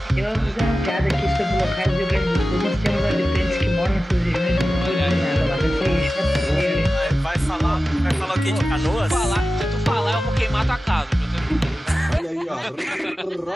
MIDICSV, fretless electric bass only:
0, 0, Header, 1, 2, 480
1, 0, Start_track
1, 0, Tempo, 501253
1, 579, Time_signature, 7, 3, 24, 8
1, 11672, End_track
2, 0, Start_track
2, 0, Title_t, "Fretless electric bass"
2, 0, Program_c, 0, 35
2, 95, Note_on_c, 0, 48, 78
2, 196, Note_off_c, 0, 48, 0
2, 336, Note_on_c, 0, 36, 84
2, 436, Note_off_c, 0, 36, 0
2, 574, Note_on_c, 0, 37, 97
2, 774, Note_off_c, 0, 37, 0
2, 943, Note_on_c, 0, 37, 89
2, 1139, Note_off_c, 0, 37, 0
2, 1188, Note_on_c, 0, 37, 90
2, 1283, Note_off_c, 0, 37, 0
2, 1427, Note_on_c, 0, 32, 81
2, 1621, Note_off_c, 0, 32, 0
2, 1773, Note_on_c, 0, 49, 84
2, 1874, Note_off_c, 0, 49, 0
2, 2011, Note_on_c, 0, 37, 84
2, 2112, Note_off_c, 0, 37, 0
2, 2255, Note_on_c, 0, 32, 96
2, 2453, Note_off_c, 0, 32, 0
2, 2613, Note_on_c, 0, 32, 97
2, 2812, Note_off_c, 0, 32, 0
2, 2857, Note_on_c, 0, 32, 97
2, 2955, Note_off_c, 0, 32, 0
2, 3098, Note_on_c, 0, 39, 84
2, 3294, Note_off_c, 0, 39, 0
2, 3453, Note_on_c, 0, 44, 77
2, 3552, Note_off_c, 0, 44, 0
2, 3694, Note_on_c, 0, 32, 88
2, 3792, Note_off_c, 0, 32, 0
2, 3933, Note_on_c, 0, 34, 101
2, 4130, Note_off_c, 0, 34, 0
2, 4289, Note_on_c, 0, 34, 88
2, 4488, Note_off_c, 0, 34, 0
2, 4528, Note_on_c, 0, 34, 101
2, 4628, Note_off_c, 0, 34, 0
2, 4775, Note_on_c, 0, 41, 86
2, 4971, Note_off_c, 0, 41, 0
2, 5128, Note_on_c, 0, 46, 80
2, 5228, Note_off_c, 0, 46, 0
2, 5368, Note_on_c, 0, 34, 83
2, 5467, Note_off_c, 0, 34, 0
2, 5606, Note_on_c, 0, 37, 100
2, 5805, Note_off_c, 0, 37, 0
2, 5967, Note_on_c, 0, 37, 97
2, 6166, Note_off_c, 0, 37, 0
2, 6205, Note_on_c, 0, 37, 97
2, 6306, Note_off_c, 0, 37, 0
2, 6449, Note_on_c, 0, 32, 85
2, 6647, Note_off_c, 0, 32, 0
2, 6801, Note_on_c, 0, 49, 81
2, 6903, Note_off_c, 0, 49, 0
2, 7045, Note_on_c, 0, 37, 90
2, 7146, Note_off_c, 0, 37, 0
2, 7281, Note_on_c, 0, 39, 87
2, 7581, Note_off_c, 0, 39, 0
2, 7637, Note_on_c, 0, 39, 76
2, 7840, Note_off_c, 0, 39, 0
2, 7998, Note_on_c, 0, 44, 75
2, 8201, Note_off_c, 0, 44, 0
2, 8239, Note_on_c, 0, 36, 90
2, 8541, Note_off_c, 0, 36, 0
2, 8604, Note_on_c, 0, 44, 80
2, 8706, Note_off_c, 0, 44, 0
2, 8840, Note_on_c, 0, 34, 91
2, 8944, Note_off_c, 0, 34, 0
2, 8964, Note_on_c, 0, 32, 100
2, 9166, Note_off_c, 0, 32, 0
2, 9202, Note_on_c, 0, 32, 85
2, 9405, Note_off_c, 0, 32, 0
2, 9442, Note_on_c, 0, 44, 90
2, 9745, Note_off_c, 0, 44, 0
2, 9807, Note_on_c, 0, 32, 82
2, 9910, Note_off_c, 0, 32, 0
2, 10047, Note_on_c, 0, 36, 85
2, 10249, Note_off_c, 0, 36, 0
2, 10411, Note_on_c, 0, 32, 89
2, 10513, Note_off_c, 0, 32, 0
2, 10654, Note_on_c, 0, 34, 99
2, 10954, Note_off_c, 0, 34, 0
2, 11013, Note_on_c, 0, 34, 83
2, 11215, Note_off_c, 0, 34, 0
2, 11374, Note_on_c, 0, 39, 88
2, 11576, Note_off_c, 0, 39, 0
2, 11616, Note_on_c, 0, 32, 93
2, 11672, Note_off_c, 0, 32, 0
2, 11672, End_track
0, 0, End_of_file